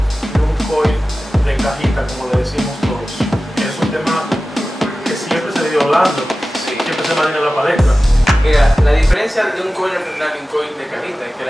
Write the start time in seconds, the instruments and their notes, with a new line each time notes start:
0.10 open hi-hat
0.23 snare
0.35 kick
0.60 snare, open hi-hat
0.85 kick, snare
1.09 open hi-hat
1.34 kick
1.59 snare, open hi-hat
1.84 kick, snare
2.09 open hi-hat
2.33 kick
2.58 snare, open hi-hat
2.83 kick, snare
3.08 open hi-hat
3.20 kick, snare
3.33 kick
3.57 snare, open hi-hat
3.82 kick, snare
4.07 snare, open hi-hat
4.32 kick, snare
4.56 snare, open hi-hat
4.81 kick, snare
5.06 snare, open hi-hat
5.31 kick, snare
5.56 snare, open hi-hat
5.80 kick, snare
5.93 snare
6.05 snare, open hi-hat
6.18 snare
6.30 kick, snare
6.43 snare
6.55 snare, open hi-hat
6.67 snare
6.80 kick, snare
6.86 snare
6.92 snare
6.98 snare
7.04 snare, open hi-hat
7.11 snare
7.17 kick, snare
7.23 snare
7.79 kick, crash
8.04 analog synth bass D#1, open hi-hat
8.28 kick, clap
8.53 analog synth bass D#1, open hi-hat
8.78 kick
9.03 analog synth bass D#1, open hi-hat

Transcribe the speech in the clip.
y un coil de cajita, como le decimos todos? Que es un tema que siempre se vive hablando, Sí. siempre se mantiene en la palestra. Mira, la diferencia de un coil artesanal y un coil de cajita es que el